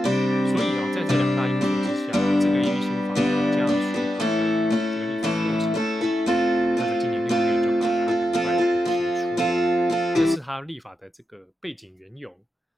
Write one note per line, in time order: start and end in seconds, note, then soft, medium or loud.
0.04 0.56 C3 medium
0.04 0.57 G3 medium
0.04 0.57 C4 medium
0.04 0.58 D4 medium
0.04 0.60 G4 medium
0.57 1.09 G3 medium
0.57 1.09 C4 medium
0.57 1.09 D4 medium
0.57 1.10 G4 medium
1.09 1.60 C3 medium
1.09 1.60 G3 medium
1.09 1.61 C4 medium
1.09 1.61 D4 medium
1.09 1.61 G4 medium
1.61 1.86 G3 medium
1.61 1.87 C4 medium
1.61 1.86 D4 medium
1.61 1.84 G4 medium
1.85 2.13 C4 soft
1.85 2.12 D4 soft
1.85 2.12 G4 soft
2.13 2.64 G2 medium
2.13 2.65 D3 medium
2.13 2.62 G3 medium
2.13 2.64 B3 medium
2.13 2.64 D4 medium
2.13 2.65 G4 medium
2.63 3.16 G3 medium
2.63 3.16 B3 medium
2.63 3.16 D4 medium
2.63 3.17 G4 medium
3.15 3.68 G2 medium
3.15 3.68 D3 medium
3.15 3.66 G3 medium
3.15 3.67 B3 medium
3.15 3.68 D4 medium
3.15 3.69 G4 medium
3.67 3.93 G3 medium
3.67 3.94 B3 medium
3.67 3.93 D4 medium
3.67 3.93 G4 medium
3.94 4.19 G3 soft
3.94 4.20 B3 soft
3.94 4.20 D4 soft
3.94 4.20 G4 medium
4.20 4.71 A2 medium
4.20 4.72 E3 medium
4.20 4.70 A3 medium
4.20 4.71 C#4 medium
4.20 4.72 E4 medium
4.20 4.73 A4 medium
4.70 5.23 A3 medium
4.70 5.23 C#4 medium
4.70 5.23 E4 medium
4.70 5.24 A4 medium
5.23 5.75 A2 medium
5.23 5.75 E3 medium
5.23 5.73 A3 medium
5.23 5.74 C#4 medium
5.23 5.75 E4 medium
5.23 5.76 A4 medium
5.74 6.00 A3 medium
5.74 6.01 C#4 medium
5.74 6.00 E4 medium
5.74 6.00 A4 medium
6.01 6.25 A3 soft
6.01 6.27 C#4 soft
6.01 6.27 E4 soft
6.01 6.27 A4 soft
6.26 6.76 A3 medium
6.26 6.77 C4 medium
6.26 6.78 F4 medium
6.26 6.79 A4 medium
6.77 7.28 A3 medium
6.77 7.29 C4 medium
6.77 7.30 F4 medium
6.77 7.30 A4 medium
7.29 7.80 A3 medium
7.29 7.81 C4 medium
7.29 7.82 F4 medium
7.29 7.83 A4 medium
7.81 8.08 A3 medium
7.81 8.08 C4 medium
7.81 8.08 F4 medium
7.81 8.07 A4 medium
8.08 8.33 C4 soft
8.08 8.33 F4 soft
8.08 8.34 A4 soft
8.33 8.60 F3 medium
8.33 8.60 C4 medium
8.33 8.58 F4 medium
8.33 8.57 A4 medium
8.58 8.85 C4 soft
8.58 8.85 F4 soft
8.58 8.85 A4 soft
8.85 9.36 F3 medium
8.85 9.37 C4 medium
8.85 9.38 F4 medium
8.85 9.39 A4 medium
9.37 9.88 F3 medium
9.37 9.89 C4 medium
9.37 9.90 F4 medium
9.37 9.90 A4 medium
9.90 10.15 F3 medium
9.90 10.15 C4 medium
9.90 10.15 F4 medium
9.90 10.15 A4 medium
10.15 10.36 E3 medium
10.15 10.36 G3 medium
10.15 10.36 C4 medium
10.15 10.36 E4 medium
10.15 10.36 G4 medium